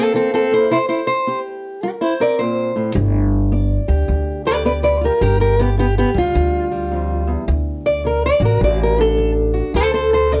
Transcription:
0.00 0.50 A#3 soft
0.00 0.14 C4 medium
0.00 0.14 A4 medium
0.14 0.66 E3 medium
0.14 0.33 C4 medium
0.14 0.34 A4 medium
0.34 0.52 C4 medium
0.34 0.52 A4 medium
0.51 0.68 A#3 soft
0.51 0.70 E4 medium
0.51 0.71 C5 medium
0.70 1.23 C3 medium
0.70 0.76 E4 medium
0.70 0.87 C5 loud
0.88 1.00 E4 medium
0.88 1.06 C5 medium
1.07 1.38 C5 loud
1.27 1.79 C4 medium
1.27 1.83 G4 medium
1.83 2.36 G3 medium
1.83 1.89 G4 medium
1.83 2.02 A#4 loud
2.01 2.12 E4 medium
2.01 2.21 C5 medium
2.20 2.94 C4 soft
2.20 2.40 A#4 medium
2.20 2.38 D5 medium
2.39 2.75 A#2 medium
2.39 2.75 C5 medium
2.76 2.95 A2 medium
2.95 3.77 G1 loud
2.95 3.48 G3 medium
3.52 4.05 B3 medium
3.52 4.47 D5 soft
3.88 4.07 D2 medium
3.88 4.44 G4 soft
4.08 4.61 D2 medium
4.08 5.08 D2 medium
4.46 5.03 G4 soft
4.46 4.55 B4 medium
4.46 4.65 D5 medium
4.65 5.18 B3 medium
4.65 4.72 B4 medium
4.65 4.83 D5 loud
4.83 4.95 B4 medium
4.83 5.03 D5 loud
5.01 5.20 F4 soft
5.01 5.12 G4 medium
5.05 5.22 A#4 medium
5.21 6.03 G1 medium
5.21 5.74 G2 medium
5.21 5.39 G4 medium
5.21 5.40 A#4 loud
5.40 5.59 G4 medium
5.40 5.60 A#4 medium
5.59 5.68 B3 medium
5.59 5.78 G4 medium
5.78 6.30 D3 medium
5.78 5.85 B3 medium
5.78 5.97 G4 medium
5.98 6.09 B3 medium
5.98 6.17 G4 medium
6.14 6.33 D2 medium
6.14 6.70 G3 soft
6.14 7.30 F4 loud
6.35 7.35 D2 medium
6.35 6.87 D3 medium
6.72 7.49 G3 soft
6.92 7.27 F2 medium
7.27 7.48 E2 medium
7.48 8.29 D2 medium
7.48 8.00 D2 medium
7.86 8.05 D5 medium
8.05 8.57 D3 medium
8.05 8.24 A#4 medium
8.26 8.43 D5 loud
8.40 8.58 A1 medium
8.40 8.99 F#4 medium
8.45 8.62 A#4 loud
8.61 9.60 A1 medium
8.61 9.13 A2 medium
8.61 8.81 D5 loud
8.83 9.00 A#4 medium
8.98 9.79 D4 soft
8.98 9.30 A4 loud
9.17 9.70 D3 medium
9.54 9.72 F#4 soft
9.74 10.40 D2 medium
9.74 10.27 D2 medium
9.74 9.93 A4 loud
9.74 9.93 C5 loud
9.94 10.12 A4 medium
9.94 10.12 C5 medium
10.13 10.31 A4 medium
10.13 10.32 C5 medium
10.31 10.40 D3 medium
10.31 10.37 A#4 medium
10.31 10.40 D5 medium

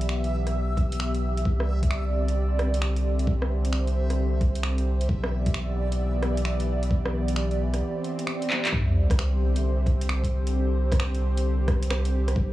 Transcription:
0.00 1.44 B1 medium
0.00 1.42 E3 medium
0.00 1.42 B3 medium
0.00 5.05 G4 medium
0.00 1.44 E5 medium
0.00 8.74 E5 medium
0.00 closed hi-hat medium
0.09 finger snap loud
0.24 closed hi-hat soft
0.47 cross-stick soft
0.47 closed hi-hat medium
0.77 kick loud
0.77 closed hi-hat soft
0.92 closed hi-hat medium
1.00 finger snap loud
1.15 closed hi-hat soft
1.37 closed hi-hat soft
1.45 5.07 C2 medium
1.45 5.06 D3 medium
1.45 5.05 C4 medium
1.45 3.26 D5 medium
1.45 kick loud
1.60 cross-stick medium
1.83 kick loud
1.83 closed hi-hat medium
1.91 finger snap medium
2.28 closed hi-hat medium
2.59 cross-stick medium
2.59 closed hi-hat soft
2.74 closed hi-hat soft
2.82 finger snap loud
2.96 closed hi-hat soft
3.19 closed hi-hat soft
3.27 5.07 C5 medium
3.27 kick loud
3.42 cross-stick medium
3.65 closed hi-hat soft
3.73 finger snap loud
3.87 closed hi-hat soft
4.10 cross-stick soft
4.10 closed hi-hat medium
4.41 kick loud
4.41 closed hi-hat soft
4.55 closed hi-hat medium
4.63 finger snap loud
4.78 closed hi-hat soft
5.01 closed hi-hat soft
5.09 7.82 B1 medium
5.09 8.70 E3 medium
5.09 8.70 B3 medium
5.09 8.70 G4 medium
5.09 8.70 D5 medium
5.09 kick loud
5.24 cross-stick medium
5.46 kick loud
5.46 closed hi-hat medium
5.54 finger snap loud
5.92 closed hi-hat medium
6.23 cross-stick medium
6.23 closed hi-hat soft
6.37 closed hi-hat medium
6.45 finger snap medium
6.60 closed hi-hat soft
6.83 closed hi-hat soft
6.91 kick loud
7.05 cross-stick medium
7.28 closed hi-hat medium
7.36 finger snap loud
7.51 closed hi-hat soft
7.74 cross-stick soft
7.74 closed hi-hat medium
7.82 swell medium
8.04 closed hi-hat soft
8.19 closed hi-hat medium
8.27 finger snap loud
8.42 closed hi-hat soft
8.50 clap medium
8.65 clap medium
8.65 closed hi-hat medium
8.72 12.35 C2 medium
8.72 12.33 D3 medium
8.72 12.33 C4 medium
8.72 12.53 G4 medium
8.72 12.33 C5 medium
8.72 kick loud
8.72 sub drop medium
9.10 kick loud
9.10 cross-stick medium
9.10 closed hi-hat medium
9.19 finger snap loud
9.56 closed hi-hat medium
9.86 kick loud
9.86 closed hi-hat soft
10.01 closed hi-hat medium
10.09 finger snap loud
10.24 kick medium
10.24 closed hi-hat soft
10.47 closed hi-hat medium
10.92 kick loud
10.92 cross-stick medium
10.92 closed hi-hat medium
11.00 finger snap loud
11.15 closed hi-hat soft
11.37 closed hi-hat medium
11.68 kick loud
11.68 cross-stick medium
11.68 closed hi-hat soft
11.83 closed hi-hat medium
11.91 finger snap loud
11.91 cross-stick medium
12.05 closed hi-hat soft
12.28 cross-stick medium
12.28 closed hi-hat medium
12.35 12.53 B1 medium
12.35 12.53 E3 medium
12.35 12.53 D4 medium
12.35 12.53 B4 medium
12.35 kick loud

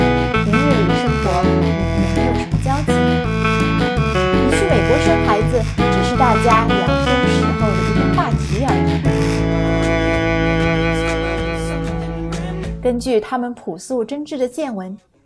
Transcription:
0.00 0.27 B1 medium
0.00 0.24 B3 medium
0.00 0.32 B3 loud
0.00 0.24 E4 medium
0.00 0.24 G#4 medium
0.16 short guiro medium
0.34 0.93 A1 loud
0.34 0.42 A3 medium
0.34 high conga soft
0.34 long guiro medium
0.52 0.87 A3 loud
0.52 high conga medium
0.70 0.97 C#4 medium
0.70 0.97 E4 medium
0.70 0.97 A4 medium
0.70 high conga medium
0.70 short guiro medium
0.89 1.08 B3 medium
0.89 short guiro medium
1.06 1.37 C#2 medium
1.06 1.27 A3 loud
1.06 low conga medium
1.06 long guiro medium
1.25 1.63 F#3 medium
1.25 high conga soft
1.43 1.72 E2 medium
1.43 1.69 C#4 medium
1.43 1.69 E4 medium
1.43 1.69 A4 medium
1.43 high conga medium
1.43 short guiro medium
1.61 2.43 E3 medium
1.61 short guiro medium
1.80 2.38 E1 medium
1.80 high conga soft
1.80 long guiro medium
1.98 high conga medium
2.16 2.41 B3 medium
2.16 2.41 E4 medium
2.16 2.42 G#4 medium
2.16 high conga medium
2.16 short guiro medium
2.34 short guiro medium
2.52 2.82 G#1 medium
2.52 low conga medium
2.52 long guiro medium
2.71 high conga soft
2.88 3.18 E2 medium
2.88 3.13 B3 medium
2.88 3.26 B3 medium
2.88 3.13 E4 medium
2.88 3.13 B4 medium
2.88 high conga medium
2.88 short guiro medium
3.07 short guiro medium
3.24 3.82 A1 loud
3.24 3.43 A3 medium
3.24 high conga soft
3.24 long guiro medium
3.44 3.77 A3 medium
3.60 3.86 C#4 medium
3.60 3.86 E4 soft
3.60 3.86 A4 medium
3.60 high conga loud
3.60 short guiro medium
3.78 3.99 B3 medium
3.78 high conga medium
3.78 short guiro medium
3.96 4.26 C#2 medium
3.96 4.14 A3 medium
3.96 low conga medium
3.96 long guiro medium
4.14 4.48 F#3 loud
4.14 high conga soft
4.33 4.62 F#1 medium
4.33 4.58 C#4 medium
4.33 4.59 E4 medium
4.33 4.59 A4 medium
4.33 high conga medium
4.33 short guiro medium
4.51 5.56 E3 loud
4.51 short guiro medium
4.69 5.28 E1 loud
4.69 high conga soft
4.69 low conga medium
4.69 long guiro medium
5.04 5.31 B3 medium
5.04 5.31 E4 medium
5.04 5.31 G#4 medium
5.04 high conga medium
5.04 short guiro medium
5.24 short guiro medium
5.41 5.71 G#1 medium
5.41 low conga medium
5.41 long guiro medium
5.60 high conga soft
5.78 6.08 B1 medium
5.78 6.04 B3 medium
5.78 6.17 B3 medium
5.78 6.04 E4 medium
5.78 6.04 G#4 medium
5.78 high conga medium
5.78 low conga medium
5.78 short guiro medium
5.96 short guiro medium
6.14 6.73 A1 loud
6.14 6.33 A3 medium
6.14 high conga soft
6.14 long guiro medium
6.34 6.51 A3 loud
6.50 6.60 A3 loud
6.50 6.76 C#4 medium
6.50 6.76 E4 medium
6.50 6.76 A4 medium
6.50 high conga medium
6.50 short guiro medium
6.68 6.86 B3 loud
6.68 high conga medium
6.68 short guiro medium
6.86 7.16 C#2 medium
6.86 7.04 C#4 loud
6.86 low conga medium
6.86 long guiro medium
7.04 7.40 B3 loud
7.04 high conga soft
7.22 7.53 E2 medium
7.22 7.49 C#4 medium
7.22 7.49 E4 medium
7.22 7.49 A4 medium
7.22 high conga medium
7.22 short guiro medium
7.41 8.47 A3 medium
7.41 short guiro medium
7.59 8.18 A1 medium
7.59 high conga soft
7.59 low conga medium
7.59 long guiro medium
7.95 8.21 C#4 medium
7.95 8.21 E4 medium
7.95 8.22 F#4 medium
7.95 high conga medium
7.95 short guiro medium
8.13 low conga loud
8.13 short guiro medium
8.31 8.62 C#2 medium
8.31 low conga medium
8.31 long guiro medium
8.49 low conga medium
8.68 8.98 E2 medium
8.68 8.94 C#4 medium
8.68 8.94 E4 medium
8.68 8.94 G#4 loud
8.68 low conga medium
8.68 short guiro medium
8.87 low conga medium
8.87 short guiro medium
9.03 13.04 A1 medium
9.03 12.71 E3 loud
9.03 13.02 C#4 medium
9.03 13.05 E4 medium
9.03 low conga loud
9.03 long guiro loud
9.08 13.07 A4 loud

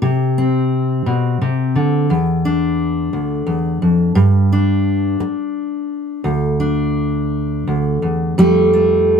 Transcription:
0.00 1.06 C3 medium
0.00 1.44 G4 medium
0.38 2.06 C4 soft
1.06 1.41 B2 medium
1.41 1.76 C3 medium
1.76 2.10 D3 medium
2.10 3.13 E2 medium
2.45 4.52 D4 soft
3.13 3.46 D2 medium
3.47 3.82 E2 medium
3.82 4.15 F2 medium
4.15 5.19 G2 medium
4.52 6.21 D4 medium
5.20 muted steel-string acoustic guitar stroke medium
6.24 7.66 D2 medium
6.60 8.35 D4 soft
7.67 8.02 D2 medium
8.02 8.37 E2 soft
8.38 9.20 F2 medium
8.38 9.20 G3 medium
8.38 8.72 A3 medium
8.38 9.20 G4 medium
8.73 9.20 A3 soft

